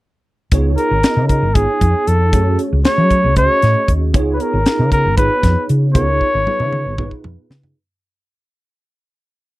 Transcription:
0.52 fingered electric bass C#2, tine electric piano B3 D#4 F4 G#4 C#5, kick, closed hi-hat
0.77 muted trumpet A#4, closed hi-hat
0.91 fingered electric bass G#1
1.03 tine electric piano B3 D#4 F4 G#4 D#5, muted fingered electric bass stroke, snare, closed hi-hat
1.17 fingered electric bass C#3
1.28 muted trumpet A#4, kick, closed hi-hat
1.42 fingered electric bass G#1
1.54 tine electric piano B3 D#4 F4 G#4 C#5, muted trumpet G#4, kick, closed hi-hat
1.81 fingered electric bass F2, kick, closed hi-hat
2.07 fingered electric bass F2, muted trumpet A4, closed hi-hat
2.33 fingered electric bass F#2, tine electric piano A3 C#4 F#4 G#4 C#5, kick, closed hi-hat
2.59 closed hi-hat
2.73 fingered electric bass C#2
2.84 tine electric piano A3 C#4 F#4 G#4 C#5, muted trumpet C#5, snare, closed hi-hat
2.98 fingered electric bass F#3
3.10 kick, closed hi-hat
3.24 fingered electric bass C#2
3.36 tine electric piano A3 C#4 F#4 G#4 D#5, muted trumpet C#5, kick, closed hi-hat
3.62 fingered electric bass A2, snare, closed hi-hat
3.88 fingered electric bass D#2, kick, closed hi-hat
4.13 fingered electric bass C#2, tine electric piano B3 D#4 F4 G#4 C#5, kick, closed hi-hat
4.33 muted trumpet B4
4.40 muted trumpet A#4, closed hi-hat
4.54 fingered electric bass G#1
4.66 tine electric piano B3 D#4 F4 G#4 A#4, muted fingered electric bass stroke, snare, closed hi-hat
4.79 fingered electric bass C#3
4.92 muted trumpet A#4, kick, closed hi-hat
5.05 fingered electric bass G#1
5.17 tine electric piano B3 D#4 F4 G#4 C#5, muted trumpet B4, kick, closed hi-hat
5.43 fingered electric bass F2, kick, snare, closed hi-hat
5.69 fingered electric bass C#3, closed hi-hat
5.94 fingered electric bass C#2, tine electric piano B3 D#4 F4 G#4 A#4, muted trumpet C#5, kick, closed hi-hat
6.21 kick
6.35 fingered electric bass G#1
6.46 tine electric piano B3 D#4 F4 G#4 B4, muted fingered electric bass stroke, high tom
6.60 fingered electric bass C#3, mid tom
6.72 mid tom
6.86 fingered electric bass G#1
6.98 tine electric piano B3 D#4 F4 G#4 B4, kick, mid tom
7.11 kick
7.24 fingered electric bass F2, mid tom
7.50 fingered electric bass C#3, snare
7.63 floor tom

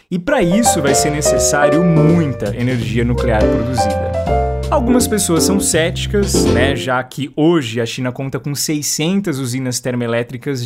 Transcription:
0.28 grand piano C5
0.51 grand piano D5
0.63 upright bass F1, grand piano C5 D5 G5, open hi-hat
0.87 grand piano A4 D5 F5, snare, ride
0.99 upright bass C2
1.23 grand piano F#4 C5 D#5, open hi-hat
1.36 upright bass D2, open hi-hat
1.62 grand piano F#4 A4 D5
1.72 cross-stick, closed hi-hat
1.95 grand piano A#3 D4 F4 A4 A#4 D5, open hi-hat
2.09 upright bass G1, open hi-hat
2.46 upright bass A#1, closed hi-hat
2.59 snare
2.69 snare, open hi-hat
2.82 upright bass C2, open hi-hat
3.14 grand piano A#4 C5, closed hi-hat
3.18 cross-stick
3.41 grand piano C4 D4 G4 A4 D5, kick, ride
3.54 upright bass F2
3.78 grand piano C5 D5 G5
3.90 closed hi-hat
4.14 grand piano E5, open hi-hat
4.26 upright bass C2, grand piano A4 D5 F5, open hi-hat
4.63 cross-stick, closed hi-hat
4.86 upright bass E2, grand piano C4 D4 G4 A4
4.99 upright bass F2, open hi-hat
5.36 grand piano C4 D4 G4 A4, closed hi-hat
5.59 upright bass E2, open hi-hat
5.73 upright bass C2, open hi-hat
6.22 snare
6.34 grand piano F3 C4 D4 G4 A4, snare
6.45 upright bass F1, grand piano C4 D4 G4 A4, snare, crash

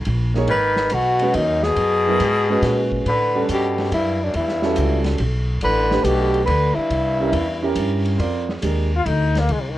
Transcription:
0.05 upright bass A#1, ride
0.34 grand piano A#3 D#4 G#4 C#5, snare
0.47 upright bass G#1, trombone D#3, tenor saxophone B4, ride
0.76 snare
0.89 upright bass B1, trombone B2, hi-hat pedal, ride
0.94 tenor saxophone F#4
1.19 grand piano G#3 C#4 F#4 B4, ride
1.34 upright bass D#2, trombone F#2, tenor saxophone D#4, ride
1.63 trombone B2, tenor saxophone G#4, snare
1.76 upright bass F#2, ride
2.07 grand piano F#3 B3 E4 A#4
2.20 upright bass G#2, hi-hat pedal, ride
2.49 grand piano G#3 C#4 F#4 B4
2.62 upright bass A#2, snare, ride
2.92 kick
3.05 upright bass A2, trombone D3, tenor saxophone B4, ride
3.35 grand piano G3 C#4 A4 F#5
3.49 upright bass G2, trombone B2, tenor saxophone G4, hi-hat pedal, ride
3.78 snare, ride
3.92 upright bass F#2, trombone G2, tenor saxophone E4, ride
4.23 trombone F#2, tenor saxophone D4
4.34 upright bass E2, tenor saxophone E4, ride
4.38 trombone G2
4.48 snare
4.62 grand piano G3 C#4 F#4 A4, snare
4.76 upright bass C#2, hi-hat pedal, ride
5.04 snare, ride
5.18 upright bass B1, ride
5.61 upright bass A1, trombone D3, tenor saxophone B4, ride
5.91 grand piano A3 D4 G4 B4, snare
6.04 upright bass B1, trombone B2, tenor saxophone G4, hi-hat pedal, ride
6.34 ride
6.46 upright bass D2, trombone D3, tenor saxophone B4, ride
6.75 trombone G2, tenor saxophone E4, muted upright bass stroke
6.90 upright bass C2, ride
7.20 grand piano C#4 E4 G4 A#4
7.32 upright bass E2, ride
7.62 grand piano C#4 E4 G4 A#4
7.75 upright bass G2, hi-hat pedal, ride
8.05 ride
8.18 upright bass F2, grand piano C4 F4 A#4 D5, ride
8.49 snare
8.62 upright bass D#2, grand piano G#3 D4 G4 A#4, hi-hat pedal, ride
8.96 trombone F4
9.06 upright bass D2, trombone D#4, ride
9.35 trombone A#3, snare, ride
9.49 upright bass C2, trombone G#3, ride
9.61 trombone C3
9.71 trombone D#3

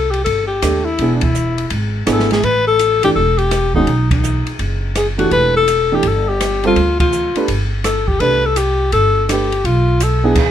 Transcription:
Already playing: upright bass C2, alto saxophone A4
0.11 alto saxophone G4, ride
0.24 upright bass G1, alto saxophone A4, kick, ride
0.47 alto saxophone G4
0.62 upright bass D#2, grand piano A3 D4 G4 A4, cross-stick, hi-hat pedal, ride
0.85 alto saxophone E4
0.99 upright bass E1, grand piano B3 D4 E4 G#4, kick, ride
1.15 alto saxophone D4
1.21 alto saxophone E4, kick, ride
1.35 hi-hat pedal
1.58 ride
1.70 upright bass G#1, kick, ride
2.06 upright bass G#1, grand piano B3 D4 E4 G#4, cross-stick, hi-hat pedal, ride
2.12 alto saxophone A4
2.19 snare
2.31 alto saxophone G#4, snare, ride
2.43 upright bass A1, alto saxophone B4, kick, ride
2.68 alto saxophone A4
2.79 hi-hat pedal, ride
3.03 upright bass G1, grand piano E3 A3 D4 G4, alto saxophone G4, ride
3.15 upright bass E1, alto saxophone A4, kick
3.38 alto saxophone G4, ride
3.51 cross-stick, hi-hat pedal, ride
3.75 grand piano D#3 G#3 C#4 F#4, alto saxophone D#4, kick
3.87 upright bass B1, kick, ride
4.11 alto saxophone D#4, kick, ride
4.24 hi-hat pedal
4.47 muted upright bass stroke, ride
4.59 upright bass F#1, kick, ride
4.95 alto saxophone G#4, cross-stick, hi-hat pedal, ride
5.18 grand piano E3 A3 D4 G4, alto saxophone F#4, ride
5.31 upright bass E1, alto saxophone B4, kick, ride
5.56 alto saxophone A4
5.68 hi-hat pedal, ride
5.92 grand piano E3 A3 D4 G4, alto saxophone G4
6.03 upright bass G1, kick, ride
6.08 alto saxophone A4
6.29 alto saxophone G4
6.41 cross-stick, hi-hat pedal, ride
6.64 grand piano G3 C4 F4 A4, alto saxophone F4, ride
6.76 upright bass D2, kick, ride
7.00 alto saxophone F4, kick, ride
7.12 hi-hat pedal
7.35 grand piano A3 D4 G4 B4, muted upright bass stroke, ride
7.48 upright bass G1, kick, ride
7.84 alto saxophone A4, cross-stick, hi-hat pedal, ride
8.08 alto saxophone G4, kick
8.20 upright bass C2, grand piano A3 D4 G4 B4, alto saxophone B4, kick, ride
8.46 alto saxophone A4
8.56 alto saxophone G4, hi-hat pedal, ride
8.92 upright bass G1, alto saxophone A4, kick, ride
9.28 grand piano A3 D4 G4 B4, alto saxophone G4, cross-stick, hi-hat pedal, ride
9.52 ride
9.64 upright bass B1, alto saxophone F4, kick, ride
10.00 alto saxophone A4, hi-hat pedal, ride
10.23 grand piano B3 D4 E4 G#4, alto saxophone G#4
10.35 kick, crash, ride

